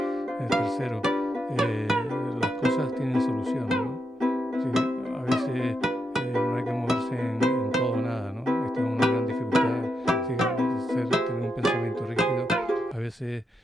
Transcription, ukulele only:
0.00 0.28 D4 medium
0.00 0.27 F4 medium
0.00 0.28 G4 medium
0.00 0.26 C5 medium
0.28 0.48 D4 soft
0.28 0.49 F4 soft
0.28 0.50 C5 medium
0.49 0.81 D4 medium
0.49 0.81 F4 medium
0.49 0.81 G4 medium
0.49 0.79 B4 medium
0.81 1.02 D4 soft
0.81 1.03 F4 soft
0.81 1.03 B4 soft
1.03 1.35 D4 medium
1.03 1.34 F4 medium
1.03 1.35 G4 medium
1.03 1.33 B4 medium
1.34 1.55 D4 soft
1.34 1.56 F4 soft
1.34 1.56 B4 soft
1.55 2.09 D4 soft
1.55 2.09 F4 soft
1.55 2.09 G4 soft
1.55 2.10 B4 medium
2.09 2.41 D4 medium
2.09 2.40 F4 medium
2.09 2.41 G4 medium
2.09 2.39 B4 medium
2.40 2.62 D4 soft
2.40 2.62 F4 soft
2.40 2.62 B4 soft
2.62 2.94 C4 medium
2.62 2.93 E4 medium
2.62 2.94 G4 medium
2.62 2.91 B4 medium
2.92 3.13 C4 soft
2.92 3.14 E4 soft
2.92 3.14 B4 soft
3.14 3.46 C4 medium
3.14 3.46 E4 medium
3.14 3.46 G4 medium
3.14 3.45 B4 medium
3.46 3.67 C4 soft
3.46 3.68 E4 soft
3.46 3.68 B4 medium
3.68 4.20 C4 medium
3.68 4.20 E4 soft
3.68 4.20 G4 medium
3.68 4.21 B4 medium
4.20 4.53 C4 medium
4.20 4.52 E4 medium
4.20 4.52 G4 medium
4.20 4.51 B4 medium
4.53 4.72 C4 soft
4.53 4.73 E4 medium
4.53 4.74 B4 soft
4.73 5.05 C4 medium
4.73 5.05 E4 medium
4.73 5.05 G4 medium
4.73 5.04 C5 medium
5.05 5.27 C4 soft
5.05 5.27 E4 soft
5.05 5.27 C5 soft
5.27 5.59 C4 medium
5.27 5.59 E4 medium
5.27 5.59 G4 medium
5.27 5.58 C5 medium
5.59 5.82 C4 soft
5.59 5.81 E4 soft
5.59 5.81 C5 soft
5.81 6.33 D4 soft
5.81 6.34 F4 soft
5.81 6.34 G4 soft
5.81 6.35 B4 soft
6.34 6.66 D4 medium
6.34 6.66 F4 medium
6.34 6.65 G4 medium
6.34 6.65 B4 medium
6.66 6.87 D4 soft
6.66 6.87 F4 soft
6.66 6.87 B4 soft
6.87 7.19 C4 medium
6.87 7.18 E4 medium
6.87 7.18 G4 medium
6.87 7.17 B4 medium
7.19 7.39 C4 soft
7.19 7.40 E4 soft
7.19 7.40 B4 soft
7.40 7.72 C4 medium
7.40 7.71 E4 medium
7.40 7.71 G4 medium
7.40 7.70 B4 medium
7.71 7.92 C4 soft
7.71 7.92 E4 soft
7.71 7.93 B4 soft
7.92 8.46 C4 soft
7.92 8.46 E4 soft
7.92 8.46 G4 soft
8.46 8.77 C4 medium
8.46 8.76 E4 medium
8.46 8.77 G4 medium
8.46 8.75 B4 medium
8.76 8.98 C4 soft
8.76 8.98 E4 soft
8.76 8.98 B4 medium
8.99 9.30 C4 medium
8.99 9.30 E4 medium
8.99 9.30 G4 medium
8.99 9.28 B4 medium
9.30 9.51 C4 soft
9.30 9.51 E4 soft
9.30 9.52 B4 medium
9.52 9.83 C4 medium
9.52 9.83 E4 medium
9.52 9.83 G4 medium
9.52 9.82 B4 medium
9.83 10.04 C4 soft
9.83 10.05 E4 soft
9.83 10.05 B4 medium
10.05 10.58 C4 soft
10.05 10.57 E4 medium
10.05 10.57 G4 medium
10.05 10.58 B4 medium
10.57 10.89 C4 medium
10.57 10.88 E4 medium
10.57 10.89 G4 medium
10.57 10.88 B4 medium
10.89 11.11 C4 soft
10.89 11.11 E4 soft
10.89 11.10 B4 medium
11.11 11.42 F4 medium
11.11 11.41 G4 medium
11.11 11.42 G#4 medium
11.11 11.40 C5 medium
11.42 11.62 F4 soft
11.42 11.63 G#4 soft
11.42 11.63 C5 soft
11.63 11.95 F4 medium
11.63 11.94 G4 medium
11.63 11.95 G#4 medium
11.63 11.94 C5 loud
11.95 12.15 F4 soft
11.95 12.16 G#4 soft
11.95 12.16 C5 soft
12.16 12.68 F4 soft
12.16 12.67 G4 medium
12.16 12.68 G#4 medium
12.16 12.69 C5 soft
12.68 12.91 F4 medium
12.68 12.91 G4 medium
12.68 12.91 G#4 medium
12.68 12.91 C5 medium

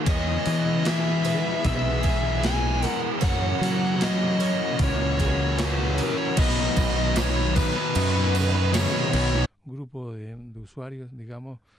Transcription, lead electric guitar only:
0.09 0.87 D#5 loud
0.88 1.65 E5 medium
1.66 2.46 E5 loud
2.45 2.87 G#5 loud
2.87 2.99 F#5 loud
3.24 4.04 F#5 loud
4.03 4.83 D#5 loud
4.84 5.58 C#5 medium
5.59 6.38 C#5 medium
5.63 6.01 B4 medium
6.01 6.16 A#4 medium
6.39 7.19 D#5 medium
7.18 7.56 C#5 loud
7.56 8.74 B4 loud
8.74 9.46 C#5 medium

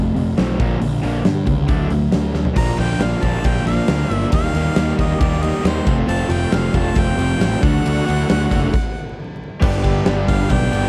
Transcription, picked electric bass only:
0.00 0.12 F1 medium
0.15 0.33 F1 medium
0.39 0.56 B1 medium
0.60 0.77 A#1 medium
0.82 0.99 A#1 medium
1.03 1.21 A#1 medium
1.25 1.43 G2 medium
1.47 1.65 C#2 medium
1.69 1.87 D2 medium
1.91 2.09 D2 medium
2.14 2.31 D2 medium
2.34 2.52 D2 medium
2.56 2.71 A#1 medium
2.78 2.93 A#1 medium
2.99 3.14 A#1 medium
3.22 3.37 A#1 medium
3.44 3.59 A#1 medium
3.65 3.80 A#1 medium
3.88 4.03 D2 medium
4.10 4.25 G1 medium
4.33 4.47 D#2 medium
4.54 4.69 D#2 medium
4.77 4.91 D#2 medium
4.99 5.13 D#2 medium
5.21 5.50 D#2 medium
5.65 5.79 D#2 medium
5.87 6.02 F1 medium
6.08 6.23 F1 medium
6.29 6.45 F1 loud
6.53 6.68 F1 medium
6.74 6.89 F1 medium
6.97 7.12 F1 medium
7.18 7.33 F1 medium
7.39 7.55 A1 medium
7.63 7.78 D2 medium
7.86 8.00 D2 medium
8.09 8.23 D2 medium
8.31 8.45 D2 loud
8.52 8.66 F#1 medium
9.63 10.01 G1 medium
10.06 10.26 G1 medium
10.28 10.48 G1 medium
10.51 10.70 B1 loud
10.73 10.88 G1 medium

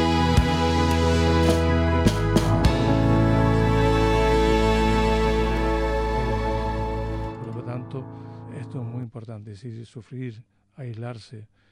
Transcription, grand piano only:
0.00 2.61 E3 medium
0.00 0.34 E4 medium
0.00 0.34 G#4 soft
0.00 0.35 B4 medium
1.48 2.61 E4 medium
1.48 2.62 G#4 soft
1.48 2.62 B4 medium
2.42 7.01 A1 medium
2.51 7.10 E2 medium
2.60 7.19 C#3 medium
2.69 7.28 E3 medium
2.79 7.38 A3 medium
2.88 7.47 C#4 medium

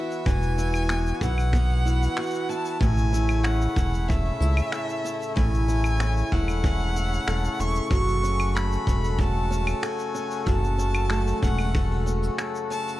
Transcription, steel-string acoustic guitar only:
0.00 0.25 E3 medium
0.00 0.89 B3 medium
0.00 0.58 E4 medium
0.00 2.16 F#4 medium
0.26 3.76 E3 medium
0.58 1.21 E4 medium
0.90 1.52 B3 medium
1.22 1.85 E4 medium
1.53 2.87 B3 medium
1.85 2.49 E4 medium
2.17 2.87 F#4 medium
2.49 3.12 E4 medium
2.81 5.34 A2 medium
3.13 3.76 E4 medium
3.45 4.08 C#4 medium
3.77 4.39 E4 medium
4.08 6.00 C#4 medium
4.40 5.03 E4 medium
4.72 7.27 A4 medium
5.05 5.67 E4 medium
5.36 7.91 A2 medium
5.68 6.31 E4 medium
6.00 6.64 C#4 medium
6.32 6.95 E4 medium
6.64 8.23 C#4 medium
6.96 7.58 E4 medium
7.28 9.82 A4 medium
7.59 7.98 E4 medium
7.91 10.45 F#2 medium
8.23 8.86 C#4 medium
8.55 9.19 A3 medium
8.87 9.49 C#4 medium
9.19 11.10 A3 medium
9.51 10.13 C#4 medium
9.83 12.38 A4 medium
10.15 10.77 C#4 medium
10.46 12.99 F#2 medium
10.78 11.41 C#4 medium
11.10 11.74 A3 medium
11.42 12.05 C#4 medium
11.75 12.99 A3 medium
12.06 12.69 C#4 medium
12.38 12.99 A4 medium
12.70 12.99 C#4 medium

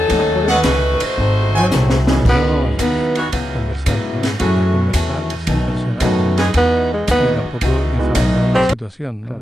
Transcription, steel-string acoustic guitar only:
0.11 0.49 D#3 medium
0.11 0.50 A3 soft
0.11 0.50 C#4 soft
0.11 0.50 F#4 medium
0.64 1.03 D#3 medium
0.64 1.03 A3 medium
0.64 1.03 C#4 medium
0.64 1.04 F#4 medium
1.18 1.56 G#2 medium
1.18 1.57 F#3 soft
1.18 1.57 A3 medium
1.18 1.57 C4 medium
1.71 2.10 G#2 medium
1.71 2.10 F#3 medium
1.71 2.10 A3 medium
1.71 2.11 C4 medium
2.25 2.64 C#3 soft
2.25 2.64 F#3 soft
2.25 2.64 B3 soft
2.25 2.65 E4 medium
2.78 3.17 C#3 medium
2.78 3.17 F#3 medium
2.78 3.18 B3 medium
2.78 3.18 E4 medium
3.32 3.71 C#3 medium
3.32 3.71 F#3 medium
3.32 3.72 B3 medium
3.32 3.72 E4 medium
3.86 4.25 C#3 medium
3.86 4.25 F#3 medium
3.86 4.25 B3 medium
3.86 4.25 E4 medium
4.40 4.78 F#2 medium
4.40 4.79 E3 medium
4.40 4.79 A3 medium
4.40 4.80 C#4 medium
4.94 5.32 F#2 medium
4.94 5.32 E3 medium
4.94 5.33 A3 medium
4.94 5.33 C#4 medium
5.47 5.86 B2 medium
5.47 5.86 D#3 medium
5.47 5.86 A3 medium
5.47 5.87 C#4 medium
6.01 6.39 B2 medium
6.01 6.40 D#3 medium
6.01 6.40 A3 medium
6.01 6.40 C#4 medium
6.54 6.93 E3 medium
6.54 6.93 G#3 medium
6.54 6.94 D#4 medium
6.54 6.94 F#4 medium
7.08 7.46 E3 medium
7.08 7.47 G#3 medium
7.08 7.47 D#4 medium
7.08 7.47 F#4 medium
7.62 8.00 E3 medium
7.62 8.01 G#3 medium
7.62 8.01 D#4 medium
7.62 8.01 F#4 medium
8.15 8.54 E3 medium
8.15 8.54 G#3 medium
8.15 8.54 D#4 medium
8.15 8.54 F#4 medium
8.69 8.73 A2 medium
8.69 8.73 G3 medium

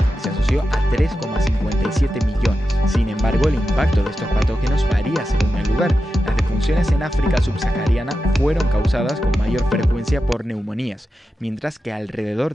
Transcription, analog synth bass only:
0.37 0.93 G1 loud
0.98 1.07 F1 medium
1.36 1.67 G1 medium
1.72 1.81 G1 loud
2.34 2.90 G1 loud
3.19 3.29 G1 loud
3.33 3.63 G1 medium
3.68 3.78 G1 medium
3.82 3.90 D2 medium
4.31 4.86 G1 loud
4.91 5.01 F1 medium
5.29 5.60 G1 medium
5.65 5.75 G1 loud
6.28 6.83 G1 loud
7.13 7.22 G1 loud
7.26 7.39 G1 medium
7.37 7.55 G2 medium
7.62 7.71 F1 medium
8.24 8.80 G1 loud
8.85 8.94 F1 medium
9.23 9.53 G1 medium
9.59 9.68 G1 loud
10.21 10.33 G1 loud

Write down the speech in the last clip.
y se asoció a 3,57 millones. Sin embargo, el impacto de estos patógenos varía según el lugar. Las defunciones en África subsahariana fueron causadas con mayor frecuencia por neumonías, mientras que alrededor